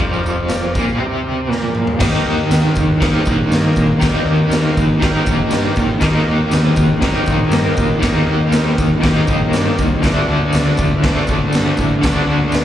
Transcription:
Already playing: G4
0.00 F1 F2 F3 A#4 D5, kick, tambourine
0.14 tambourine
0.24 floor tom, tambourine
0.49 G4 A#4 D5, snare, floor tom, tambourine
0.63 tambourine
0.74 A#1 A#2 A#3, kick, floor tom, tambourine
0.89 tambourine
0.99 C3 C4 G4 A#4 D5
1.24 G4 A#4 D5
1.48 A#2 A#3 G4 A#4 D5, snare
1.63 high tom
1.75 mid tom
1.87 floor tom
1.98 D#2 D#3 A#3 G4 A#4 D#5, kick, snare, crash, tambourine
2.04 D#4
2.26 D#2
2.50 D#2 G4 A#4 D#5, snare, tambourine, crash
2.75 D#2, kick, tambourine
3.00 D#2 D#3 A#3 G4 A#4 D#5, kick, snare, crash
3.05 D#4
3.25 A#1, kick, tambourine
3.49 G2, tambourine, crash
3.53 G4 A#4 D#5, snare
3.76 A#2, kick, tambourine
3.99 D#2 D#3 A#3 G4 A#4 D5, kick, tambourine, crash
4.03 D#4, snare
4.25 D#2
4.50 D#2 G4, snare, tambourine, crash
4.54 A#4 F5
4.77 D#2, kick, tambourine
5.00 D#2 D#3 A#3 G4 A#4 F5, kick, snare, crash
5.05 D#4
5.26 A#1, kick, tambourine
5.49 G2 G4 A#4 D5, snare, tambourine, crash
5.76 A#2, kick, tambourine
5.99 D#2 D#3 A#3 G4 A#4 D#5, kick, snare, tambourine, crash
6.05 D#4
6.28 D#2
6.51 D#2 G4 A#4 D#5, snare, tambourine, crash
6.76 D#2, kick, tambourine
7.01 D#2 D#3 A#3 G4 A#4 D#5, kick, snare, crash
7.06 D#4
7.26 A#1, kick, tambourine
7.50 G2 G4 A#4, snare, tambourine, crash
7.54 D#5
7.77 A#2, kick, tambourine
8.00 D#2 D#3 A#3 G4 A#4 D#5, kick, snare, tambourine, crash
8.06 D#4
8.26 D#2
8.51 D#2 G4 A#4 D#5, snare, tambourine, crash
8.78 D#2, kick, tambourine
9.00 D#2 D#3 A#3 G4 A#4 D#5, kick, tambourine, crash
9.05 D#4, snare
9.27 A#1, kick, tambourine
9.51 G2 G4 A#4 D5, snare, tambourine, crash
9.78 C2, kick, tambourine
10.01 D2 D3 A3 F#4 A4 D5, kick, snare, tambourine, crash
10.07 D4
10.28 D2
10.51 D2 F#4 A4 D5, tambourine, crash
10.55 snare
10.77 D2, kick, tambourine
11.01 D2 D3 A3 F#4 A4 C5, kick, snare, crash
11.07 D4
11.27 A1, kick, tambourine
11.51 G2 F#4 A4 C5, tambourine, crash
11.55 snare
11.77 A2, kick, tambourine
12.00 D2 D3 F#4 A4 D5, kick, tambourine, crash
12.04 A3 D4, snare
12.27 D2
12.52 D2 F#4 A4 D5, snare, tambourine, crash

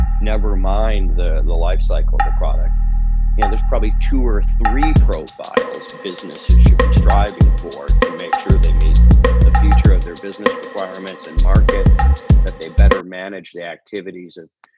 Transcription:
0.06 D#1
2.20 low woodblock
3.42 low woodblock
4.65 low woodblock
4.83 low woodblock
4.96 kick, open hi-hat, cabasa
5.13 open hi-hat
5.28 cabasa
5.44 open hi-hat, cabasa
5.57 cross-stick, open hi-hat, cabasa
5.74 open hi-hat
5.89 cabasa
6.06 cabasa
6.18 open hi-hat, cabasa
6.35 open hi-hat
6.49 A#1, cabasa
6.66 kick, open hi-hat, cabasa
6.79 A#1, cross-stick, open hi-hat, cabasa
6.97 kick, open hi-hat
7.10 G#1, cabasa, low woodblock
7.27 open hi-hat, cabasa
7.41 kick, open hi-hat, cabasa
7.58 open hi-hat
7.72 cabasa
7.88 F1, open hi-hat, cabasa
8.02 cross-stick, open hi-hat, cabasa
8.19 open hi-hat
8.33 cabasa, low woodblock
8.50 F1, kick, cabasa
8.63 open hi-hat, cabasa
8.81 open hi-hat
8.93 A#1, cabasa
9.11 kick, open hi-hat, cabasa
9.25 cross-stick, open hi-hat, cabasa
9.41 kick, open hi-hat
9.55 cabasa, low woodblock
9.71 open hi-hat, cabasa, low woodblock
9.85 kick, open hi-hat, cabasa
10.02 open hi-hat
10.16 cabasa
10.32 open hi-hat, cabasa
10.46 cross-stick, open hi-hat, cabasa
10.63 open hi-hat
10.78 cabasa
10.95 cabasa
11.08 open hi-hat, cabasa
11.24 open hi-hat
11.37 D#1, cabasa
11.55 kick, open hi-hat, cabasa
11.68 D#1, cross-stick, open hi-hat, cabasa
11.86 kick, open hi-hat
11.99 C#2, cabasa, low woodblock
12.16 open hi-hat, cabasa
12.30 kick, open hi-hat, cabasa
12.47 open hi-hat
12.61 cabasa
12.78 A#1, open hi-hat, cabasa
12.91 cross-stick, open hi-hat, cabasa

